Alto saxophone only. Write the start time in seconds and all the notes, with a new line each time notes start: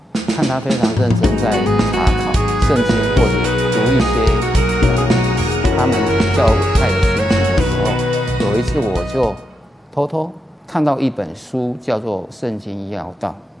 1.54 F#4
1.67 G#4
1.93 F#4
2.36 G#4
2.77 B4
3.18 A#4
3.46 B4
4.01 G#4
4.43 F#4
4.56 A#4
4.98 G#4
5.11 F#4
5.94 F#4
6.09 A#4
6.37 G#4
6.78 A#4
7.19 C#5
7.60 B4
7.88 B4
8.97 D#5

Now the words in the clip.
看他非常认真在查考圣经或者读一些呃他们教派的书籍的时候，有一次我就偷偷看到一本书叫做《圣经要道》，